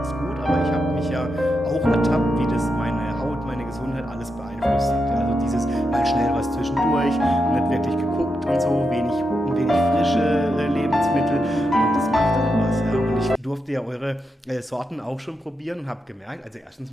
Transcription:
0.00 0.44 C2 medium
0.00 0.44 D#3 soft
0.00 0.44 C4 soft
0.00 0.44 D4 soft
0.00 0.45 A#4 soft
0.00 0.47 D5 medium
0.45 1.82 F2 soft
0.45 1.83 D#3 soft
0.45 1.83 C4 soft
0.45 1.83 D4 soft
0.45 1.38 G5 medium
0.50 1.83 A4 soft
1.38 1.86 C5 medium
1.84 4.61 A#1 soft
1.84 4.62 D3 soft
1.84 4.62 A3 soft
1.84 4.62 D4 soft
1.84 4.63 F4 soft
1.84 4.19 A#4 medium
4.62 7.18 C#2 soft
4.62 5.90 C#5 soft
4.62 5.91 F5 medium
4.88 5.23 C#4 soft
5.10 5.45 A#3 soft
5.32 5.66 C#4 soft
5.53 5.87 F4 soft
5.75 5.96 D#4 soft
5.93 6.29 F4 soft
5.93 6.75 F5 soft
5.93 6.79 G#5 medium
6.15 6.49 C#4 soft
6.37 6.71 F4 soft
6.57 6.92 C#4 soft
6.77 7.14 A#3 soft
6.77 7.19 F#5 medium
6.77 7.21 A#5 medium
7.02 7.23 C#4 soft
7.20 9.67 F2 soft
7.20 8.44 F5 medium
7.20 8.47 G#5 medium
7.46 7.79 D#4 soft
7.67 8.00 G#3 soft
7.87 8.20 D#4 soft
8.08 8.41 F4 soft
8.28 8.48 D#4 soft
8.46 8.80 F4 soft
8.46 9.67 C5 soft
8.46 9.70 D#5 medium
8.68 9.01 D#4 soft
8.90 9.22 F4 soft
9.09 9.42 D#4 soft
9.30 9.63 G#3 soft
9.51 9.72 D#4 soft
9.69 12.12 F2 soft
9.69 10.89 D5 medium
9.69 10.92 F5 medium
9.93 10.25 D4 soft
10.13 10.45 A3 soft
10.33 10.65 D4 soft
10.53 10.85 F4 soft
10.76 10.95 E4 soft
10.92 11.27 F4 soft
10.92 11.71 F5 medium
10.92 11.75 A5 medium
11.14 11.47 D4 soft
11.34 11.67 F4 soft
11.56 11.88 D4 soft
11.72 12.07 A3 soft
11.72 12.12 G5 medium
11.72 12.14 B5 medium
11.96 12.16 D4 soft
12.13 13.35 A1 medium
12.13 13.28 E5 medium
12.13 13.34 A5 medium
12.34 12.66 C4 soft
12.54 12.86 A3 soft
12.73 13.06 C4 soft
12.93 13.25 G4 medium
13.12 13.33 F#4 soft
13.30 13.35 G4 soft
13.30 13.35 C5 medium
13.30 13.35 E5 medium

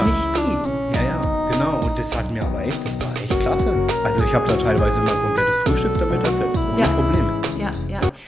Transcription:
0.00 0.39 E4 loud
0.05 0.55 C#2 medium
0.05 0.74 E3 medium
0.05 0.74 G#3 medium
0.05 0.74 C#4 medium
0.05 0.74 E4 medium
0.05 kick medium
0.05 closed hi-hat medium
0.05 tambourine soft
0.35 0.68 D4 medium
0.35 snare loud
0.35 clap medium
0.35 closed hi-hat medium
0.35 tambourine medium
0.64 0.89 A#1 medium
0.64 0.97 C#4 medium
0.64 closed hi-hat medium
0.64 tambourine medium
0.93 1.19 B1 loud
0.93 1.85 D#3 medium
0.93 1.85 F#3 medium
0.93 1.85 B3 medium
0.93 1.86 D#4 medium
0.93 2.72 D#4 medium
0.93 kick loud
0.93 snare loud
0.93 closed hi-hat medium
0.93 tambourine soft
1.23 1.73 F#1 medium
1.23 kick medium
1.23 closed hi-hat medium
1.23 tambourine soft
1.52 snare loud
1.52 clap medium
1.52 closed hi-hat medium
1.52 tambourine medium
1.82 2.07 A1 medium
1.82 kick medium
1.82 closed hi-hat medium
1.82 tambourine medium
2.11 2.24 B1 medium
2.11 snare loud
2.11 closed hi-hat medium
2.26 2.39 D#2 medium
2.40 3.09 D#3 medium
2.40 3.10 F#3 medium
2.40 3.10 B3 medium
2.40 3.10 D#4 medium
2.40 kick medium
2.40 closed hi-hat medium
2.40 tambourine soft
2.55 2.68 D#2 medium
2.70 muted upright bass stroke soft
2.70 snare medium
2.70 clap medium
2.70 closed hi-hat medium
2.70 tambourine medium
2.85 2.98 B1 medium
2.85 snare medium
3.00 3.25 B2 medium
3.00 snare medium
3.00 closed hi-hat medium
3.00 tambourine soft
3.15 snare medium
3.15 closed hi-hat soft
3.29 3.55 F#1 loud
3.29 3.64 F#3 medium
3.29 3.64 A#3 medium
3.29 3.64 C#4 medium
3.29 3.65 F#4 medium
3.29 3.92 F#4 loud
3.29 3.65 A#4 medium
3.29 kick loud
3.29 snare loud
3.29 closed hi-hat loud
3.29 tambourine soft
3.59 kick medium
3.59 closed hi-hat medium
3.59 tambourine soft
3.74 3.87 F#1 loud
3.74 4.48 F#3 medium
3.74 4.48 A#3 medium
3.74 4.46 C#4 medium
3.74 4.49 F#4 medium
3.74 4.49 A#4 medium
3.89 4.26 B1 medium
3.89 4.21 A#4 loud
3.89 snare loud
3.89 clap loud
3.89 closed hi-hat medium
3.89 tambourine medium
4.18 4.51 G#4 medium
4.18 kick medium
4.18 closed hi-hat medium
4.18 tambourine medium
4.33 4.47 A#1 medium
4.47 4.73 C#2 medium
4.47 4.71 E3 medium
4.47 4.72 G#3 medium
4.47 4.72 C#4 medium
4.47 4.72 E4 medium
4.47 4.81 F#4 medium
4.47 4.72 G#4 medium
4.47 snare loud
4.47 closed hi-hat medium
4.47 tambourine soft
4.76 5.03 A1 loud
4.76 5.45 E3 medium
4.76 5.46 G#3 medium
4.76 5.46 C#4 medium
4.76 5.46 E4 medium
4.76 5.46 G#4 medium
4.76 5.37 G#4 loud
4.76 kick medium
4.76 closed hi-hat medium
4.76 tambourine medium
5.06 5.32 A1 medium
5.06 snare loud
5.06 clap loud
5.06 closed hi-hat medium
5.06 tambourine loud
5.36 5.61 A#1 medium
5.36 5.69 B4 loud
5.36 closed hi-hat medium
5.36 tambourine medium
5.65 5.91 B1 loud
5.65 6.00 F#3 medium
5.65 6.00 A3 medium
5.65 6.00 B3 medium
5.65 6.00 D4 medium
5.65 6.01 F#4 medium
5.65 6.28 A4 loud
5.65 kick loud
5.65 snare loud
5.65 closed hi-hat loud
5.65 tambourine soft
5.95 kick medium
5.95 closed hi-hat medium
5.95 tambourine soft
6.09 6.35 B1 loud
6.09 6.83 F#3 medium
6.09 6.84 A3 medium
6.09 6.84 B3 medium
6.09 6.84 D4 medium
6.09 6.84 F#4 medium
6.25 6.58 F#4 loud
6.25 snare loud
6.25 clap loud
6.25 closed hi-hat medium
6.25 tambourine loud
6.54 6.67 B1 medium
6.54 7.74 E4 medium
6.54 kick medium
6.54 closed hi-hat medium
6.54 tambourine medium
6.69 6.82 A1 medium
6.83 7.09 C#2 loud
6.83 7.07 E3 medium
6.83 7.07 G#3 medium
6.83 7.08 C#4 medium
6.83 7.08 E4 medium
6.83 7.08 G#4 loud
6.83 snare loud
6.83 closed hi-hat medium
6.83 tambourine soft
7.12 7.39 G#2 medium
7.12 7.81 E3 medium
7.12 7.81 G#3 medium
7.12 7.82 C#4 medium
7.12 7.20 D#4 medium
7.12 7.82 G#4 medium
7.12 kick medium
7.12 closed hi-hat medium
7.12 tambourine medium
7.20 7.85 E4 medium
7.44 7.68 C#2 medium
7.44 snare loud
7.44 clap loud
7.44 closed hi-hat medium
7.44 tambourine loud
7.73 7.98 F1 medium
7.73 closed hi-hat medium
7.73 tambourine medium
8.01 8.09 F#1 loud
8.01 8.09 F#3 medium
8.01 8.09 A#3 medium
8.01 8.09 C#4 medium
8.01 8.09 F#4 medium
8.01 8.09 F#4 loud
8.01 8.09 A#4 medium
8.01 kick loud
8.01 snare loud
8.01 closed hi-hat loud
8.01 tambourine soft

